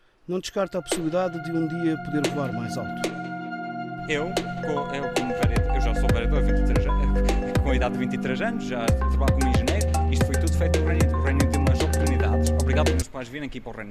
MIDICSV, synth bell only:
0, 0, Header, 1, 2, 480
1, 0, Start_track
1, 0, Key_signature, -3, "minor"
1, 0, Tempo, 530973
1, 348, Time_signature, 4, 2, 24, 8
1, 11770, End_track
2, 0, Start_track
2, 0, Title_t, "Synth bell"
2, 0, Program_c, 0, 98
2, 4188, Note_on_c, 0, 71, 78
2, 4257, Note_off_c, 0, 71, 0
2, 4308, Note_on_c, 0, 83, 73
2, 4411, Note_off_c, 0, 83, 0
2, 4548, Note_on_c, 0, 71, 75
2, 4617, Note_off_c, 0, 71, 0
2, 4668, Note_on_c, 0, 79, 97
2, 4709, Note_off_c, 0, 79, 0
2, 4788, Note_on_c, 0, 71, 74
2, 4857, Note_off_c, 0, 71, 0
2, 5028, Note_on_c, 0, 71, 74
2, 5097, Note_off_c, 0, 71, 0
2, 5148, Note_on_c, 0, 79, 78
2, 5217, Note_off_c, 0, 79, 0
2, 5388, Note_on_c, 0, 71, 75
2, 5491, Note_off_c, 0, 71, 0
2, 5508, Note_on_c, 0, 71, 75
2, 5577, Note_off_c, 0, 71, 0
2, 5748, Note_on_c, 0, 71, 73
2, 5817, Note_off_c, 0, 71, 0
2, 5868, Note_on_c, 0, 71, 100
2, 5909, Note_off_c, 0, 71, 0
2, 6108, Note_on_c, 0, 71, 78
2, 6177, Note_off_c, 0, 71, 0
2, 6228, Note_on_c, 0, 83, 73
2, 6331, Note_off_c, 0, 83, 0
2, 6468, Note_on_c, 0, 71, 74
2, 6537, Note_off_c, 0, 71, 0
2, 6588, Note_on_c, 0, 79, 94
2, 6629, Note_off_c, 0, 79, 0
2, 6708, Note_on_c, 0, 71, 72
2, 6777, Note_off_c, 0, 71, 0
2, 6948, Note_on_c, 0, 71, 74
2, 7017, Note_off_c, 0, 71, 0
2, 8028, Note_on_c, 0, 72, 77
2, 8097, Note_off_c, 0, 72, 0
2, 8148, Note_on_c, 0, 84, 73
2, 8251, Note_off_c, 0, 84, 0
2, 8388, Note_on_c, 0, 72, 73
2, 8457, Note_off_c, 0, 72, 0
2, 8508, Note_on_c, 0, 79, 97
2, 8549, Note_off_c, 0, 79, 0
2, 8628, Note_on_c, 0, 72, 75
2, 8697, Note_off_c, 0, 72, 0
2, 8868, Note_on_c, 0, 72, 75
2, 8937, Note_off_c, 0, 72, 0
2, 8988, Note_on_c, 0, 79, 79
2, 9057, Note_off_c, 0, 79, 0
2, 9228, Note_on_c, 0, 72, 75
2, 9331, Note_off_c, 0, 72, 0
2, 9347, Note_on_c, 0, 72, 73
2, 9417, Note_off_c, 0, 72, 0
2, 9588, Note_on_c, 0, 72, 74
2, 9657, Note_off_c, 0, 72, 0
2, 9708, Note_on_c, 0, 70, 97
2, 9749, Note_off_c, 0, 70, 0
2, 9948, Note_on_c, 0, 72, 78
2, 10017, Note_off_c, 0, 72, 0
2, 10068, Note_on_c, 0, 84, 74
2, 10171, Note_off_c, 0, 84, 0
2, 10308, Note_on_c, 0, 72, 76
2, 10377, Note_off_c, 0, 72, 0
2, 10428, Note_on_c, 0, 79, 97
2, 10469, Note_off_c, 0, 79, 0
2, 10548, Note_on_c, 0, 72, 73
2, 10617, Note_off_c, 0, 72, 0
2, 10788, Note_on_c, 0, 72, 77
2, 10857, Note_off_c, 0, 72, 0
2, 10908, Note_on_c, 0, 79, 79
2, 10977, Note_off_c, 0, 79, 0
2, 11148, Note_on_c, 0, 72, 73
2, 11251, Note_off_c, 0, 72, 0
2, 11268, Note_on_c, 0, 72, 75
2, 11337, Note_off_c, 0, 72, 0
2, 11509, Note_on_c, 0, 72, 75
2, 11577, Note_off_c, 0, 72, 0
2, 11628, Note_on_c, 0, 70, 97
2, 11670, Note_off_c, 0, 70, 0
2, 11770, End_track
0, 0, End_of_file